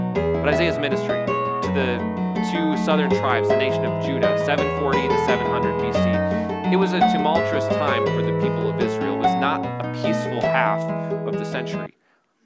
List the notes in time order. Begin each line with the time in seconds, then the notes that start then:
Already playing: B2 F#3 D#4
0.15 E2 G#4
0.34 E4
0.52 G#3 E5
0.72 B2
0.91 G#3
1.09 E4 D#5
1.27 G#3 C#5
1.45 B2
1.63 F#2 B4
1.80 D#4
1.99 A3
2.17 F#3
2.35 A3 A4
2.55 D#4
2.73 A3
2.91 F#3
3.10 G#2 G#4
3.30 E4
3.49 G#3 E5
3.69 E3
3.87 G#3
4.04 E4
4.23 G#3 D#5
4.40 E3
4.58 E2 C#5
4.77 E4
4.92 G#3 B4
5.09 B2 A4
5.28 G#3 B4
5.45 E4
5.63 G#3
5.79 B2
5.94 F#2 D#5
6.13 D#4
6.31 A3
6.49 A4
6.64 F#3
6.82 D#4
7.00 A3 F#5
7.19 A4
7.35 G#2 E5
7.53 E4
7.70 G#3 D#5
7.87 G#4 C#5
8.06 E3 B4
8.23 E4
8.42 G#3
8.61 G#4
8.80 A2 A4
9.01 C#4
9.23 F#3 F#5
9.44 F#4
9.63 B2
9.83 D#4
10.04 A3 D#5
10.25 A4
10.43 E3 E5
10.66 E4
10.88 G#3
11.10 G#4
11.33 G#3
11.52 E4
11.73 G#3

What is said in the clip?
But Isaiah's ministry, to the two southern tribes, the nation of Judah, 740 to 700 BC. It was a tumultuous time for the people of Israel. It was not a peaceful half of the century.